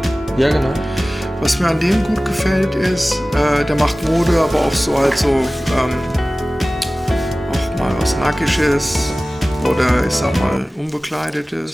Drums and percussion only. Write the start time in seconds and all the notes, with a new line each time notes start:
0.04 kick, snare, closed hi-hat
0.28 closed hi-hat
0.40 snare
0.51 kick, closed hi-hat
0.75 closed hi-hat
0.98 kick, snare, closed hi-hat
1.22 closed hi-hat
1.45 kick, closed hi-hat
1.69 closed hi-hat
1.92 kick, snare, closed hi-hat
2.16 closed hi-hat
2.27 snare
2.39 kick, closed hi-hat
2.63 closed hi-hat
2.85 kick, snare, closed hi-hat
3.09 closed hi-hat
3.32 kick, closed hi-hat
3.56 closed hi-hat
3.79 kick, snare, closed hi-hat
4.03 closed hi-hat
4.14 snare
4.26 kick, closed hi-hat
4.50 closed hi-hat
4.73 kick, snare, closed hi-hat
4.97 closed hi-hat
5.20 kick, closed hi-hat
5.44 closed hi-hat
5.67 kick, snare, closed hi-hat
5.91 closed hi-hat
6.03 snare
6.14 kick, closed hi-hat
6.38 closed hi-hat
6.61 kick, snare, closed hi-hat
6.84 closed hi-hat
7.08 kick, closed hi-hat
7.31 closed hi-hat, floor tom
7.54 kick, snare, closed hi-hat
7.77 closed hi-hat
7.89 snare, floor tom
8.01 kick, closed hi-hat
8.25 closed hi-hat
8.48 kick, snare, closed hi-hat
8.60 floor tom
8.71 closed hi-hat
8.84 floor tom
8.95 kick, closed hi-hat, crash
9.18 closed hi-hat, floor tom
9.42 kick, snare, closed hi-hat
9.66 closed hi-hat
9.77 snare, floor tom
9.89 kick, closed hi-hat
10.13 closed hi-hat
10.35 kick, snare, closed hi-hat